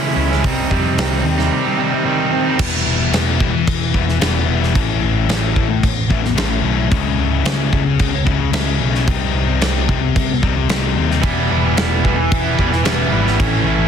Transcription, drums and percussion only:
0.32 snare
0.44 kick, open hi-hat
0.71 kick
0.98 snare, open hi-hat
1.39 snare
2.59 kick, crash
3.13 snare, crash
3.40 kick
3.68 kick, crash
3.94 kick
4.09 snare
4.21 snare, crash
4.63 snare
4.75 kick, crash
5.29 snare, crash
5.56 kick
5.83 kick, crash
6.10 kick
6.25 snare
6.38 snare, crash
6.91 kick, crash
7.45 snare, crash
7.73 kick
7.99 kick, crash
8.27 kick
8.53 snare, crash
8.95 snare
9.08 kick, crash
9.61 snare, crash
9.89 kick
10.16 kick, crash
10.43 kick
10.69 snare, crash
11.11 snare
11.23 kick, crash
11.77 snare, crash
12.05 kick
12.32 kick, crash
12.59 kick
12.73 snare
12.85 snare, crash
13.27 snare
13.40 kick, crash

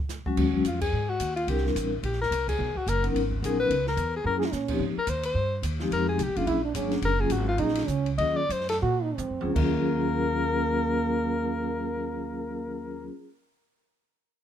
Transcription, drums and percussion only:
0.09 snare, hi-hat pedal
0.26 kick
0.37 kick, crash
0.54 kick
0.65 hi-hat pedal, ride
0.81 kick, crash
1.20 kick, hi-hat pedal, ride
1.37 ride
1.48 kick, ride
1.58 snare
1.66 snare
1.76 kick, hi-hat pedal, ride
2.03 kick, ride
2.13 snare
2.23 snare
2.31 kick, hi-hat pedal, ride
2.48 kick, crash
2.76 kick
2.87 kick, hi-hat pedal, ride
3.04 ride
3.15 kick, ride
3.31 kick
3.43 kick, hi-hat pedal, ride
3.70 kick, ride
3.87 snare
3.97 kick, hi-hat pedal, ride
4.42 snare
4.52 snare, hi-hat pedal
4.68 kick, crash
5.07 kick, hi-hat pedal, ride
5.23 ride
5.35 kick
5.63 kick, hi-hat pedal, ride
5.80 snare
5.91 kick, ride
6.19 kick, hi-hat pedal, ride
6.36 ride
6.47 kick, ride
6.75 kick, hi-hat pedal, ride
6.91 snare, ride
7.02 kick, ride
7.30 kick, hi-hat pedal, ride
7.58 kick, ride
7.68 snare
7.75 snare, ride
7.88 kick, hi-hat pedal
8.06 ride
8.18 kick, ride
8.50 kick, hi-hat pedal, ride
8.61 snare
8.69 snare, ride
8.82 kick
9.18 hi-hat pedal, high tom
9.41 high tom
9.56 kick, crash

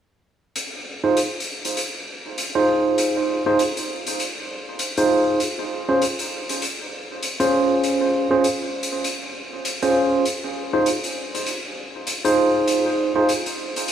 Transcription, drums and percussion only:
0.56 closed hi-hat
1.17 closed hi-hat
1.40 closed hi-hat
1.65 closed hi-hat
1.77 closed hi-hat
2.38 closed hi-hat
2.98 closed hi-hat
3.59 closed hi-hat
3.77 closed hi-hat
4.07 closed hi-hat
4.20 closed hi-hat
4.79 closed hi-hat
4.97 closed hi-hat
5.40 closed hi-hat
6.02 closed hi-hat
6.19 closed hi-hat
6.49 closed hi-hat
6.62 closed hi-hat
7.23 closed hi-hat
7.40 closed hi-hat
7.84 closed hi-hat
8.44 closed hi-hat
8.83 closed hi-hat
9.04 closed hi-hat
9.65 closed hi-hat
9.82 closed hi-hat
10.25 closed hi-hat
10.86 closed hi-hat
11.04 closed hi-hat
11.35 closed hi-hat
11.46 closed hi-hat
12.07 closed hi-hat
12.25 closed hi-hat
12.68 closed hi-hat
13.29 closed hi-hat
13.46 closed hi-hat
13.76 closed hi-hat

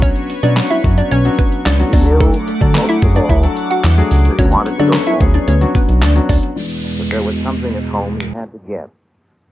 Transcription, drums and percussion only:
0.02 kick, closed hi-hat
0.16 closed hi-hat
0.30 closed hi-hat
0.43 closed hi-hat
0.57 snare, clap, closed hi-hat
0.70 closed hi-hat
0.84 kick, closed hi-hat
0.98 closed hi-hat
1.11 closed hi-hat
1.25 closed hi-hat
1.39 kick, closed hi-hat
1.52 closed hi-hat
1.66 snare, clap, closed hi-hat
1.80 closed hi-hat
1.93 kick, open hi-hat
2.07 closed hi-hat
2.21 kick, closed hi-hat
2.34 closed hi-hat
2.48 closed hi-hat
2.61 kick, closed hi-hat
2.75 snare, clap, closed hi-hat
2.88 closed hi-hat
3.02 kick, closed hi-hat
3.16 closed hi-hat
3.29 kick, closed hi-hat
3.43 closed hi-hat
3.57 closed hi-hat
3.71 closed hi-hat
3.84 snare, clap, closed hi-hat
3.98 closed hi-hat
4.11 open hi-hat
4.25 closed hi-hat
4.39 kick, closed hi-hat
4.52 closed hi-hat
4.66 closed hi-hat
4.80 closed hi-hat
4.93 snare, clap, closed hi-hat
5.07 closed hi-hat
5.21 kick, closed hi-hat
5.34 closed hi-hat
5.48 closed hi-hat
5.61 closed hi-hat
5.75 kick, closed hi-hat
5.89 closed hi-hat
6.02 snare, clap, closed hi-hat
6.16 closed hi-hat
6.29 kick, open hi-hat
6.43 closed hi-hat
7.11 finger snap
8.20 finger snap

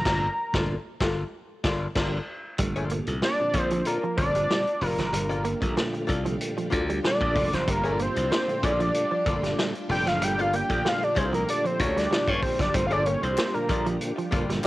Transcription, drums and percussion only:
0.05 kick, snare, crash
0.54 kick, snare
1.00 kick, snare
1.64 kick, snare
1.95 kick, snare, crash
2.58 kick, closed hi-hat
2.76 closed hi-hat
2.90 closed hi-hat
3.07 closed hi-hat
3.22 snare
3.53 kick, closed hi-hat
3.71 closed hi-hat
3.85 closed hi-hat
4.18 kick, closed hi-hat
4.35 closed hi-hat
4.50 snare
4.67 closed hi-hat
4.82 open hi-hat
4.99 snare, closed hi-hat
5.14 closed hi-hat
5.31 closed hi-hat
5.45 closed hi-hat
5.62 kick, closed hi-hat
5.77 snare
5.94 closed hi-hat
6.09 kick, closed hi-hat
6.26 closed hi-hat
6.41 closed hi-hat
6.58 closed hi-hat
6.72 kick, closed hi-hat
6.90 closed hi-hat
7.04 snare
7.21 kick
7.36 kick, open hi-hat
7.53 snare, closed hi-hat
7.68 kick, closed hi-hat
7.85 closed hi-hat
7.99 closed hi-hat
8.16 closed hi-hat
8.32 snare
8.49 closed hi-hat
8.63 kick, closed hi-hat
8.80 closed hi-hat
8.94 closed hi-hat
9.26 kick, closed hi-hat
9.44 snare, closed hi-hat
9.59 snare
9.75 closed hi-hat
9.90 open hi-hat
10.07 snare, closed hi-hat
10.22 closed hi-hat
10.39 closed hi-hat
10.53 closed hi-hat
10.70 kick, closed hi-hat
10.86 snare
11.03 closed hi-hat
11.16 kick, closed hi-hat
11.34 closed hi-hat
11.48 closed hi-hat
11.65 closed hi-hat
11.80 kick, closed hi-hat
11.97 snare, closed hi-hat
12.12 snare
12.28 kick, closed hi-hat
12.43 kick, open hi-hat
12.59 kick, snare, closed hi-hat
12.74 kick, closed hi-hat
12.91 closed hi-hat
13.06 closed hi-hat
13.23 closed hi-hat
13.38 snare, clap
13.55 closed hi-hat
13.69 kick, closed hi-hat
13.86 closed hi-hat
14.01 closed hi-hat
14.18 closed hi-hat
14.32 kick, closed hi-hat
14.50 snare, closed hi-hat

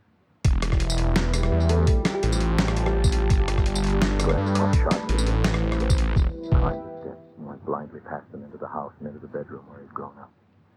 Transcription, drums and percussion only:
0.45 kick, closed hi-hat
0.62 cross-stick, closed hi-hat
0.72 kick, cross-stick
0.80 closed hi-hat
0.90 tambourine
0.98 closed hi-hat
1.16 snare, closed hi-hat
1.34 cross-stick, closed hi-hat, tambourine
1.43 cross-stick
1.69 closed hi-hat
1.87 kick, closed hi-hat
2.05 cross-stick, snare, closed hi-hat
2.23 closed hi-hat
2.32 tambourine
2.40 closed hi-hat
2.58 snare, closed hi-hat
2.68 cross-stick
2.77 closed hi-hat
2.86 cross-stick
3.04 kick, tambourine
3.12 closed hi-hat
3.30 kick, closed hi-hat
3.48 cross-stick, closed hi-hat
3.58 kick, cross-stick
3.66 closed hi-hat
3.75 tambourine
3.84 closed hi-hat
3.87 closed hi-hat
3.90 closed hi-hat
4.02 snare, closed hi-hat
4.20 cross-stick, closed hi-hat, tambourine
4.29 cross-stick
4.55 closed hi-hat
4.73 kick, closed hi-hat
4.91 cross-stick, snare, closed hi-hat
5.09 closed hi-hat
5.18 tambourine
5.27 closed hi-hat
5.44 snare, closed hi-hat
5.54 cross-stick
5.72 cross-stick
5.80 closed hi-hat
5.90 kick, tambourine
5.98 closed hi-hat
6.16 kick
6.52 kick

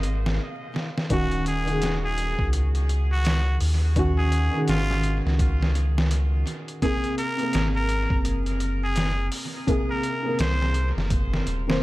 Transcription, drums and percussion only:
0.03 closed hi-hat
0.26 snare
0.76 snare
0.98 snare
1.10 kick, closed hi-hat
1.31 closed hi-hat
1.46 closed hi-hat
1.68 closed hi-hat
1.82 snare, closed hi-hat
2.18 closed hi-hat
2.39 kick
2.53 closed hi-hat
2.75 closed hi-hat
2.89 closed hi-hat
3.25 snare, closed hi-hat
3.61 open hi-hat
3.96 kick, closed hi-hat
4.32 closed hi-hat
4.68 snare, closed hi-hat
4.91 snare
5.03 closed hi-hat
5.27 snare
5.39 kick, closed hi-hat
5.63 snare
5.75 closed hi-hat
5.98 snare
6.11 closed hi-hat
6.47 closed hi-hat
6.68 closed hi-hat
6.82 kick, closed hi-hat
7.04 closed hi-hat
7.18 closed hi-hat
7.39 closed hi-hat
7.53 snare, closed hi-hat
7.89 closed hi-hat
8.10 kick
8.25 closed hi-hat
8.46 closed hi-hat
8.60 closed hi-hat
8.96 snare, closed hi-hat
9.32 open hi-hat
9.68 kick, closed hi-hat
10.03 closed hi-hat
10.39 snare, closed hi-hat
10.62 snare
10.74 closed hi-hat
10.98 snare
11.10 kick, closed hi-hat
11.34 snare
11.47 closed hi-hat
11.70 snare

